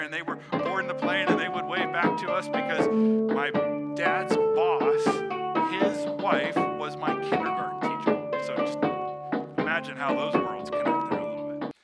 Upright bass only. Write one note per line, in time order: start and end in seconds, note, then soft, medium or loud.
0.00 0.49 D2 medium
0.53 1.24 D2 loud
1.29 1.51 D2 medium
1.53 2.00 D2 loud
2.04 2.75 D2 medium
2.78 3.50 D2 medium
3.54 4.26 D2 loud
4.30 4.53 D2 loud
4.54 5.01 D2 loud
5.06 5.78 D2 medium
5.81 6.53 D2 medium
6.57 7.29 D2 loud
7.33 7.55 D2 medium
7.57 8.04 D2 medium
8.08 8.80 D2 medium
8.83 9.55 D2 medium
9.59 10.31 D2 loud
10.35 10.58 D2 medium
10.60 11.06 D2 medium
11.10 11.71 D2 medium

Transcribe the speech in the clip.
and they were boarding the plane and they would wave back to us because my dad's boss, his wife, was my kindergarten teacher. So just imagine how those worlds connect there a little bit.